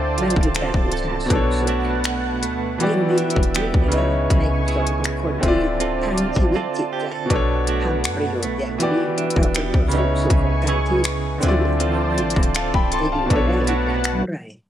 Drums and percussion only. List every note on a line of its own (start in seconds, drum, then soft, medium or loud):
0.18 closed hi-hat medium
0.30 closed hi-hat medium
0.36 kick medium
0.43 closed hi-hat medium
0.55 finger snap loud
0.55 closed hi-hat medium
0.74 kick medium
0.92 closed hi-hat medium
1.30 kick loud
1.30 closed hi-hat medium
1.67 closed hi-hat medium
2.04 finger snap loud
2.04 closed hi-hat medium
2.43 closed hi-hat medium
2.80 closed hi-hat medium
3.18 closed hi-hat medium
3.30 closed hi-hat medium
3.36 kick medium
3.43 closed hi-hat medium
3.55 finger snap medium
3.55 closed hi-hat medium
3.74 kick loud
3.92 closed hi-hat medium
4.30 kick loud
4.30 closed hi-hat medium
4.68 closed hi-hat soft
4.87 closed hi-hat medium
5.04 finger snap loud
5.04 closed hi-hat medium
5.43 kick medium
5.43 closed hi-hat medium
5.80 closed hi-hat medium
6.18 closed hi-hat medium
6.36 kick medium
7.30 kick loud
7.30 closed hi-hat medium
7.67 closed hi-hat medium
8.04 finger snap loud
8.04 closed hi-hat medium
8.43 closed hi-hat medium
8.80 closed hi-hat medium
9.18 closed hi-hat medium
9.30 closed hi-hat medium
9.36 kick medium
9.43 closed hi-hat medium
9.55 finger snap loud
9.55 closed hi-hat medium
9.74 kick medium
9.91 closed hi-hat medium
10.30 kick loud
10.30 closed hi-hat medium
10.67 closed hi-hat medium
11.04 finger snap loud
11.04 closed hi-hat medium
11.43 closed hi-hat medium
11.80 closed hi-hat medium
12.18 closed hi-hat medium
12.30 closed hi-hat medium
12.36 kick medium
12.43 closed hi-hat medium
12.55 finger snap loud
12.55 closed hi-hat medium
12.74 kick loud
12.92 closed hi-hat medium
13.30 kick loud
13.30 closed hi-hat medium
13.67 closed hi-hat medium
14.04 finger snap loud
14.04 closed hi-hat medium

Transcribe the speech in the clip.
นั่นคือการบูชาสูงสุดค่ะยินดีอย่างยิ่งนะคะ ในกุศลของคนที่ทั้งชีวิตจิตใจทำประโยชน์อย่างยิ่ง เพราะประโยชน์สูงสุดของการที่ชีวิตน้อยนักจะอยู่ไปได้อีกนานเท่าไหร่